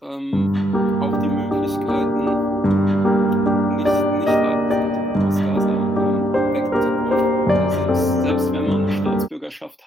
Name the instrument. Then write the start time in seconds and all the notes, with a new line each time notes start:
grand piano
0.33 G2
0.73 A#3 G4
1.12 D4 G4
1.51 D4 G4
1.88 A#3 G4
2.26 D4 G4
2.64 G2
3.05 A#3 G4
3.46 D4 G4
3.85 D4 G4 D5
4.26 A#3 G4 D#5
4.71 D4 G4 D5
5.15 G2
5.55 A#3 G4
5.96 D4 G4
6.34 D4 G4 C5
6.72 A#3 G4 A#4
7.11 D4 G4 C5
7.47 F#2 D5
7.88 C4 A4
8.29 D4 A4
8.67 G2
9.05 A#3 G4